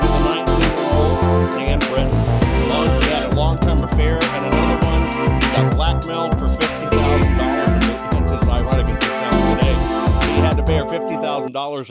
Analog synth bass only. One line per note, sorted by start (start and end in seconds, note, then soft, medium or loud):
0.02 0.25 F1 loud
0.47 0.70 F1 loud
0.92 1.15 F1 medium
1.22 1.45 F2 loud
1.67 1.78 F1 medium
1.97 2.08 F1 medium
2.12 2.23 A1 medium
2.27 2.38 A#1 medium
2.42 2.65 C2 loud
2.87 2.98 C3 loud
3.32 3.55 C2 medium
3.62 3.85 C2 loud
3.92 4.15 A#1 loud
4.52 4.75 A#1 medium
4.82 5.05 C2 loud
5.27 5.38 C2 loud
5.42 5.48 C3 medium
5.57 5.68 C3 loud
5.87 5.98 C2 medium
6.32 6.55 C2 medium
6.92 7.37 F1 medium
7.67 7.78 F2 loud
8.12 8.35 E2 loud
8.42 8.65 E1 loud
8.72 8.95 E1 medium
9.32 9.55 G1 medium
9.62 9.85 F1 loud
10.07 10.18 F1 loud
10.22 10.28 F2 medium
10.37 10.48 F2 loud
10.67 10.78 E2 medium